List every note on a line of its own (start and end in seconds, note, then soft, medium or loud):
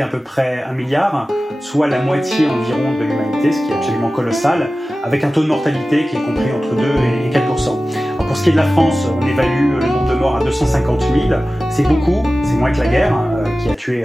1.29 1.85 G#4 medium
1.50 2.06 D2 medium
1.50 3.09 C4 soft
1.91 2.49 F#4 medium
2.10 2.67 D2 medium
2.10 2.31 F#3 soft
2.31 3.94 A3 soft
2.49 2.71 F4 medium
2.72 3.28 D2 medium
2.72 3.32 D4 medium
3.10 3.93 C4 medium
3.33 3.71 E2 medium
3.33 3.70 D4 medium
3.71 3.94 F#2 medium
3.71 4.30 G4 medium
3.94 4.50 G2 medium
3.94 5.74 D4 soft
4.31 4.89 F4 medium
4.55 5.11 G2 medium
4.89 5.51 G4 medium
5.14 5.71 G2 medium
5.52 6.34 B3 soft
5.52 5.73 G4 medium
5.74 6.32 G2 medium
5.74 6.14 D4 soft
5.74 6.13 F4 medium
6.15 6.37 D4 medium
6.36 6.93 D2 medium
6.36 6.95 D3 medium
6.36 11.23 D3 soft
6.36 6.76 A3 medium
6.36 7.38 C4 medium
6.76 10.26 A3 soft
6.76 6.97 D4 medium
6.96 7.54 D2 medium
6.96 7.56 B2 medium
6.96 7.34 F4 medium
7.35 7.94 F#4 loud
7.58 8.15 D2 medium
7.58 8.17 A2 medium
7.95 8.19 F#4 medium
8.19 8.76 D2 medium
8.19 8.78 G2 medium
8.19 8.57 F4 loud
8.57 9.20 D4 medium
8.79 9.37 D2 medium
8.79 9.39 F#2 medium
8.79 9.81 C4 medium
9.21 9.41 D4 medium
9.41 9.97 D2 medium
9.41 10.00 D2 medium
9.41 9.80 F4 medium
9.81 10.40 F#4 loud
10.01 10.61 C2 medium
10.01 10.57 D2 medium
10.40 11.01 A4 loud
10.62 11.21 B1 medium
10.62 11.18 D2 medium
10.62 13.67 F#3 soft
11.01 11.59 F#4 loud
11.22 11.82 A1 medium
11.22 11.79 D2 medium
11.60 11.83 F#4 loud
11.84 12.43 C2 medium
11.84 12.40 D2 medium
11.84 12.22 D4 medium
12.24 12.84 D4 medium
12.44 13.03 B1 medium
12.44 13.01 D2 medium
12.85 13.31 F#4 loud
13.05 13.64 A1 medium
13.05 13.62 D2 medium
13.31 13.45 E4 loud
13.45 13.67 F4 medium
13.66 13.74 D2 medium
13.66 13.74 D4 medium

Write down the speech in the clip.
à peu près un milliard soit la moitié environ de l'humanité, ce qui est absolument colossal, avec un taux de mortalité qui est compris entre 2 et 4 Alors pour ce qui est de la France, on évalue le nombre de morts à 250 000. C'est beaucoup, c'est moins que la guerre, euh, qui a tué